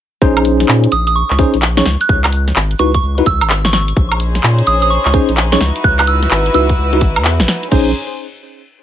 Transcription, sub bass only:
0, 0, Header, 1, 2, 480
1, 0, Start_track
1, 0, Tempo, 468750
1, 221, Time_signature, 4, 2, 24, 8
1, 9040, End_track
2, 0, Start_track
2, 0, Title_t, "Sub bass"
2, 0, Program_c, 0, 38
2, 222, Note_on_c, 0, 34, 100
2, 662, Note_off_c, 0, 34, 0
2, 703, Note_on_c, 0, 46, 107
2, 892, Note_off_c, 0, 46, 0
2, 943, Note_on_c, 0, 34, 80
2, 1264, Note_off_c, 0, 34, 0
2, 1338, Note_on_c, 0, 37, 108
2, 1486, Note_off_c, 0, 37, 0
2, 1577, Note_on_c, 0, 34, 94
2, 1862, Note_off_c, 0, 34, 0
2, 1903, Note_on_c, 0, 37, 104
2, 2012, Note_off_c, 0, 37, 0
2, 2142, Note_on_c, 0, 37, 95
2, 2582, Note_off_c, 0, 37, 0
2, 2622, Note_on_c, 0, 32, 106
2, 2811, Note_off_c, 0, 32, 0
2, 2861, Note_on_c, 0, 37, 81
2, 3051, Note_off_c, 0, 37, 0
2, 3101, Note_on_c, 0, 37, 83
2, 3291, Note_off_c, 0, 37, 0
2, 3341, Note_on_c, 0, 37, 100
2, 3495, Note_on_c, 0, 32, 99
2, 3510, Note_off_c, 0, 37, 0
2, 4021, Note_off_c, 0, 32, 0
2, 4062, Note_on_c, 0, 34, 96
2, 4502, Note_off_c, 0, 34, 0
2, 4541, Note_on_c, 0, 46, 109
2, 4731, Note_off_c, 0, 46, 0
2, 4781, Note_on_c, 0, 34, 81
2, 5103, Note_off_c, 0, 34, 0
2, 5176, Note_on_c, 0, 37, 111
2, 5325, Note_off_c, 0, 37, 0
2, 5414, Note_on_c, 0, 34, 98
2, 5700, Note_off_c, 0, 34, 0
2, 5742, Note_on_c, 0, 37, 105
2, 5851, Note_off_c, 0, 37, 0
2, 5982, Note_on_c, 0, 37, 97
2, 6422, Note_off_c, 0, 37, 0
2, 6462, Note_on_c, 0, 32, 108
2, 6652, Note_off_c, 0, 32, 0
2, 6703, Note_on_c, 0, 37, 84
2, 6892, Note_off_c, 0, 37, 0
2, 6943, Note_on_c, 0, 37, 86
2, 7182, Note_on_c, 0, 32, 96
2, 7197, Note_off_c, 0, 37, 0
2, 7338, Note_on_c, 0, 40, 80
2, 7353, Note_off_c, 0, 32, 0
2, 7578, Note_on_c, 0, 32, 104
2, 7593, Note_off_c, 0, 40, 0
2, 7637, Note_off_c, 0, 32, 0
2, 7903, Note_on_c, 0, 34, 98
2, 8125, Note_off_c, 0, 34, 0
2, 9040, End_track
0, 0, End_of_file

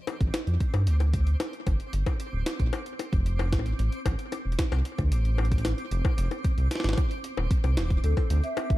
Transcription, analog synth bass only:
0, 0, Header, 1, 2, 480
1, 0, Start_track
1, 0, Key_signature, -1, "minor"
1, 0, Tempo, 530973
1, 1506, Time_signature, 4, 2, 24, 8
1, 7934, End_track
2, 0, Start_track
2, 0, Title_t, "Analog synth bass"
2, 0, Program_c, 0, 38
2, 186, Note_on_c, 0, 33, 87
2, 280, Note_off_c, 0, 33, 0
2, 426, Note_on_c, 0, 41, 85
2, 520, Note_off_c, 0, 41, 0
2, 666, Note_on_c, 0, 43, 94
2, 785, Note_on_c, 0, 38, 96
2, 799, Note_off_c, 0, 43, 0
2, 1224, Note_off_c, 0, 38, 0
2, 1506, Note_on_c, 0, 31, 97
2, 1600, Note_off_c, 0, 31, 0
2, 1746, Note_on_c, 0, 31, 100
2, 1840, Note_off_c, 0, 31, 0
2, 2106, Note_on_c, 0, 26, 85
2, 2200, Note_off_c, 0, 26, 0
2, 2346, Note_on_c, 0, 34, 87
2, 2440, Note_off_c, 0, 34, 0
2, 2826, Note_on_c, 0, 29, 86
2, 3186, Note_on_c, 0, 33, 85
2, 3200, Note_off_c, 0, 29, 0
2, 3374, Note_off_c, 0, 33, 0
2, 3426, Note_on_c, 0, 33, 100
2, 3520, Note_off_c, 0, 33, 0
2, 3666, Note_on_c, 0, 33, 103
2, 3760, Note_off_c, 0, 33, 0
2, 4026, Note_on_c, 0, 28, 86
2, 4120, Note_off_c, 0, 28, 0
2, 4265, Note_on_c, 0, 36, 87
2, 4360, Note_off_c, 0, 36, 0
2, 4506, Note_on_c, 0, 38, 94
2, 4625, Note_on_c, 0, 33, 92
2, 4639, Note_off_c, 0, 38, 0
2, 5184, Note_off_c, 0, 33, 0
2, 5346, Note_on_c, 0, 29, 101
2, 5440, Note_off_c, 0, 29, 0
2, 5585, Note_on_c, 0, 29, 103
2, 5680, Note_off_c, 0, 29, 0
2, 5946, Note_on_c, 0, 36, 87
2, 6040, Note_off_c, 0, 36, 0
2, 6186, Note_on_c, 0, 32, 84
2, 6280, Note_off_c, 0, 32, 0
2, 6666, Note_on_c, 0, 27, 86
2, 6760, Note_off_c, 0, 27, 0
2, 6906, Note_on_c, 0, 36, 88
2, 7026, Note_on_c, 0, 27, 81
2, 7040, Note_off_c, 0, 36, 0
2, 7214, Note_off_c, 0, 27, 0
2, 7266, Note_on_c, 0, 38, 95
2, 7360, Note_off_c, 0, 38, 0
2, 7506, Note_on_c, 0, 38, 99
2, 7600, Note_off_c, 0, 38, 0
2, 7866, Note_on_c, 0, 33, 83
2, 7934, Note_off_c, 0, 33, 0
2, 7934, End_track
0, 0, End_of_file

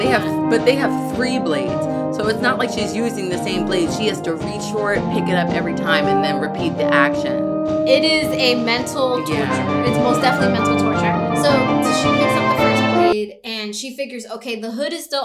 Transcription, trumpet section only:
0, 0, Header, 1, 2, 480
1, 0, Start_track
1, 0, Tempo, 363416
1, 778, Time_signature, 6, 3, 24, 8
1, 17336, End_track
2, 0, Start_track
2, 0, Title_t, "Trumpet section"
2, 0, Program_c, 0, 61
2, 0, Note_on_c, 0, 75, 116
2, 479, Note_off_c, 0, 75, 0
2, 541, Note_on_c, 0, 72, 69
2, 762, Note_off_c, 0, 72, 0
2, 777, Note_on_c, 0, 70, 52
2, 1000, Note_off_c, 0, 70, 0
2, 1012, Note_on_c, 0, 72, 53
2, 1460, Note_off_c, 0, 72, 0
2, 1495, Note_on_c, 0, 70, 47
2, 1603, Note_off_c, 0, 70, 0
2, 1735, Note_on_c, 0, 72, 51
2, 1843, Note_off_c, 0, 72, 0
2, 1967, Note_on_c, 0, 74, 58
2, 2076, Note_off_c, 0, 74, 0
2, 2209, Note_on_c, 0, 75, 66
2, 2435, Note_off_c, 0, 75, 0
2, 2452, Note_on_c, 0, 72, 55
2, 2931, Note_on_c, 0, 70, 45
2, 2933, Note_off_c, 0, 72, 0
2, 3172, Note_off_c, 0, 70, 0
2, 3172, Note_on_c, 0, 68, 54
2, 3280, Note_off_c, 0, 68, 0
2, 3411, Note_on_c, 0, 70, 54
2, 3519, Note_off_c, 0, 70, 0
2, 3651, Note_on_c, 0, 68, 59
2, 3760, Note_off_c, 0, 68, 0
2, 3894, Note_on_c, 0, 72, 56
2, 4340, Note_off_c, 0, 72, 0
2, 4373, Note_on_c, 0, 70, 51
2, 4481, Note_off_c, 0, 70, 0
2, 4608, Note_on_c, 0, 68, 59
2, 4834, Note_off_c, 0, 68, 0
2, 4853, Note_on_c, 0, 67, 59
2, 5084, Note_on_c, 0, 65, 59
2, 5093, Note_off_c, 0, 67, 0
2, 5996, Note_off_c, 0, 65, 0
2, 6289, Note_on_c, 0, 72, 61
2, 6514, Note_off_c, 0, 72, 0
2, 6527, Note_on_c, 0, 70, 63
2, 6636, Note_off_c, 0, 70, 0
2, 6758, Note_on_c, 0, 72, 58
2, 7211, Note_off_c, 0, 72, 0
2, 7246, Note_on_c, 0, 70, 57
2, 7355, Note_off_c, 0, 70, 0
2, 7489, Note_on_c, 0, 72, 58
2, 7714, Note_off_c, 0, 72, 0
2, 7721, Note_on_c, 0, 74, 66
2, 7960, Note_on_c, 0, 79, 74
2, 7967, Note_off_c, 0, 74, 0
2, 8071, Note_off_c, 0, 79, 0
2, 8200, Note_on_c, 0, 75, 55
2, 8315, Note_on_c, 0, 72, 57
2, 8318, Note_off_c, 0, 75, 0
2, 8373, Note_off_c, 0, 72, 0
2, 8442, Note_on_c, 0, 70, 51
2, 8553, Note_off_c, 0, 70, 0
2, 8680, Note_on_c, 0, 72, 50
2, 8791, Note_off_c, 0, 72, 0
2, 8923, Note_on_c, 0, 74, 55
2, 9375, Note_off_c, 0, 74, 0
2, 9411, Note_on_c, 0, 75, 56
2, 11573, Note_off_c, 0, 75, 0
2, 11578, Note_on_c, 0, 70, 62
2, 11800, Note_off_c, 0, 70, 0
2, 11810, Note_on_c, 0, 75, 64
2, 12046, Note_on_c, 0, 72, 67
2, 12052, Note_off_c, 0, 75, 0
2, 12156, Note_off_c, 0, 72, 0
2, 12282, Note_on_c, 0, 74, 86
2, 12393, Note_off_c, 0, 74, 0
2, 12529, Note_on_c, 0, 72, 90
2, 12755, Note_off_c, 0, 72, 0
2, 12767, Note_on_c, 0, 74, 97
2, 12998, Note_off_c, 0, 74, 0
2, 13014, Note_on_c, 0, 74, 88
2, 13237, Note_off_c, 0, 74, 0
2, 13260, Note_on_c, 0, 75, 97
2, 13486, Note_on_c, 0, 77, 95
2, 13497, Note_off_c, 0, 75, 0
2, 13596, Note_off_c, 0, 77, 0
2, 13727, Note_on_c, 0, 79, 96
2, 13837, Note_off_c, 0, 79, 0
2, 13964, Note_on_c, 0, 74, 86
2, 14416, Note_off_c, 0, 74, 0
2, 14440, Note_on_c, 0, 77, 84
2, 14551, Note_off_c, 0, 77, 0
2, 14685, Note_on_c, 0, 75, 90
2, 14913, Note_off_c, 0, 75, 0
2, 14925, Note_on_c, 0, 74, 102
2, 15035, Note_off_c, 0, 74, 0
2, 15161, Note_on_c, 0, 72, 109
2, 15390, Note_off_c, 0, 72, 0
2, 15407, Note_on_c, 0, 74, 104
2, 15645, Note_on_c, 0, 75, 119
2, 15651, Note_off_c, 0, 74, 0
2, 15873, Note_off_c, 0, 75, 0
2, 15889, Note_on_c, 0, 74, 108
2, 16115, Note_off_c, 0, 74, 0
2, 16134, Note_on_c, 0, 72, 108
2, 16358, Note_off_c, 0, 72, 0
2, 16372, Note_on_c, 0, 72, 113
2, 16481, Note_off_c, 0, 72, 0
2, 16610, Note_on_c, 0, 69, 127
2, 17282, Note_off_c, 0, 69, 0
2, 17336, End_track
0, 0, End_of_file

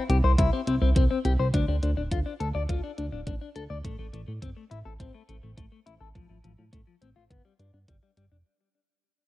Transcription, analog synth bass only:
0, 0, Header, 1, 2, 480
1, 0, Start_track
1, 0, Tempo, 576923
1, 1279, Time_signature, 4, 2, 24, 8
1, 7720, End_track
2, 0, Start_track
2, 0, Title_t, "Analog synth bass"
2, 0, Program_c, 0, 38
2, 79, Note_on_c, 0, 36, 90
2, 177, Note_off_c, 0, 36, 0
2, 199, Note_on_c, 0, 36, 84
2, 297, Note_off_c, 0, 36, 0
2, 319, Note_on_c, 0, 36, 100
2, 417, Note_off_c, 0, 36, 0
2, 558, Note_on_c, 0, 36, 91
2, 657, Note_off_c, 0, 36, 0
2, 679, Note_on_c, 0, 36, 81
2, 777, Note_off_c, 0, 36, 0
2, 799, Note_on_c, 0, 36, 101
2, 897, Note_off_c, 0, 36, 0
2, 1040, Note_on_c, 0, 36, 96
2, 1138, Note_off_c, 0, 36, 0
2, 1160, Note_on_c, 0, 36, 82
2, 1258, Note_off_c, 0, 36, 0
2, 1279, Note_on_c, 0, 38, 96
2, 1377, Note_off_c, 0, 38, 0
2, 1400, Note_on_c, 0, 38, 77
2, 1498, Note_off_c, 0, 38, 0
2, 1520, Note_on_c, 0, 38, 94
2, 1618, Note_off_c, 0, 38, 0
2, 1640, Note_on_c, 0, 26, 79
2, 1737, Note_off_c, 0, 26, 0
2, 1759, Note_on_c, 0, 38, 99
2, 1857, Note_off_c, 0, 38, 0
2, 2001, Note_on_c, 0, 38, 92
2, 2098, Note_off_c, 0, 38, 0
2, 2121, Note_on_c, 0, 38, 80
2, 2218, Note_off_c, 0, 38, 0
2, 2240, Note_on_c, 0, 38, 102
2, 2338, Note_off_c, 0, 38, 0
2, 2483, Note_on_c, 0, 38, 92
2, 2579, Note_off_c, 0, 38, 0
2, 2601, Note_on_c, 0, 26, 81
2, 2698, Note_off_c, 0, 26, 0
2, 2720, Note_on_c, 0, 33, 101
2, 2817, Note_off_c, 0, 33, 0
2, 2961, Note_on_c, 0, 38, 93
2, 3058, Note_off_c, 0, 38, 0
2, 3080, Note_on_c, 0, 38, 82
2, 3178, Note_off_c, 0, 38, 0
2, 3200, Note_on_c, 0, 33, 95
2, 3298, Note_off_c, 0, 33, 0
2, 3320, Note_on_c, 0, 33, 78
2, 3417, Note_off_c, 0, 33, 0
2, 3438, Note_on_c, 0, 33, 95
2, 3537, Note_off_c, 0, 33, 0
2, 3560, Note_on_c, 0, 45, 81
2, 3657, Note_off_c, 0, 45, 0
2, 3680, Note_on_c, 0, 31, 102
2, 3777, Note_off_c, 0, 31, 0
2, 3920, Note_on_c, 0, 33, 93
2, 4018, Note_off_c, 0, 33, 0
2, 4040, Note_on_c, 0, 33, 81
2, 4138, Note_off_c, 0, 33, 0
2, 4160, Note_on_c, 0, 33, 100
2, 4257, Note_off_c, 0, 33, 0
2, 4400, Note_on_c, 0, 33, 94
2, 4497, Note_off_c, 0, 33, 0
2, 4520, Note_on_c, 0, 33, 81
2, 4618, Note_off_c, 0, 33, 0
2, 4639, Note_on_c, 0, 33, 98
2, 4737, Note_off_c, 0, 33, 0
2, 4880, Note_on_c, 0, 33, 93
2, 4977, Note_off_c, 0, 33, 0
2, 4999, Note_on_c, 0, 33, 80
2, 5097, Note_off_c, 0, 33, 0
2, 5119, Note_on_c, 0, 33, 98
2, 5217, Note_off_c, 0, 33, 0
2, 5241, Note_on_c, 0, 33, 77
2, 5338, Note_off_c, 0, 33, 0
2, 5361, Note_on_c, 0, 33, 97
2, 5458, Note_off_c, 0, 33, 0
2, 5480, Note_on_c, 0, 45, 78
2, 5577, Note_off_c, 0, 45, 0
2, 5599, Note_on_c, 0, 33, 101
2, 5697, Note_off_c, 0, 33, 0
2, 5840, Note_on_c, 0, 33, 95
2, 5938, Note_off_c, 0, 33, 0
2, 5960, Note_on_c, 0, 33, 79
2, 6058, Note_off_c, 0, 33, 0
2, 6079, Note_on_c, 0, 31, 98
2, 6177, Note_off_c, 0, 31, 0
2, 6318, Note_on_c, 0, 43, 90
2, 6417, Note_off_c, 0, 43, 0
2, 6438, Note_on_c, 0, 43, 79
2, 6536, Note_off_c, 0, 43, 0
2, 6559, Note_on_c, 0, 31, 100
2, 6657, Note_off_c, 0, 31, 0
2, 6798, Note_on_c, 0, 31, 93
2, 6897, Note_off_c, 0, 31, 0
2, 6919, Note_on_c, 0, 29, 81
2, 7017, Note_off_c, 0, 29, 0
2, 7720, End_track
0, 0, End_of_file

